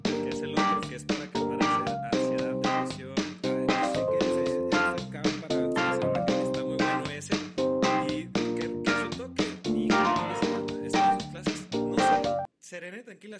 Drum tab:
HH |x-x-x-x-x-x-x-x-|x-x-x-x-x-x-x-x-|x-x-x-x-x-x-----|x-x-x-x-x-x-x-x-|
SD |o---o---o---o---|o---o---o---oo--|o---o---o---o---|o---o---o---o---|
T2 |----------------|----------------|--------------o-|----------------|
FT |----------------|----------------|---------------o|----------------|
BD |o-o---o-o-----o-|o-o---o-o-----o-|o-o---o-o-------|o-o---o-o-----o-|

HH |x-x-x-x-x-x-x-x-|x-x-x-x-x-x-x-x-|
SD |o---o---o---oo--|o---o---o---oo--|
T2 |----------------|----------------|
FT |----------------|----------------|
BD |o-o---o-o-----o-|o-o---o-o-----o-|